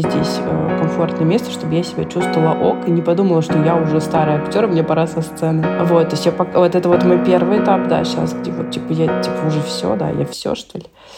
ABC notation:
X:1
M:4/4
L:1/16
Q:1/4=70
K:G#m
V:1 name="Grand piano"
[F,B,Gd]2 z [F,B,Gc]4- [F,B,Gc] z2 [F,B,Gf]4 z2 | [F,CAd]2 z [F,CAd]4- [F,CAd] z2 [F,CAd]4 z2 | [F,B,Ad]2 z [F,B,Ad]4- [F,B,Ad] z2 [F,B,Ad]4 z2 |]
V:2 name="Grand piano" clef=bass
[G,,,G,,]16 | [D,,D,]16 | [B,,,B,,]16 |]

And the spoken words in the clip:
здесь э, комфортное место, чтобы я себя чувствовала ок, ок, и не подумала, что я уже старый актер, мне пора со сцены. Вот, то есть я пока... вот это вот мой первый этап, да, сейчас, где вот, типа, я, типа, уже все, да, я все, что ли.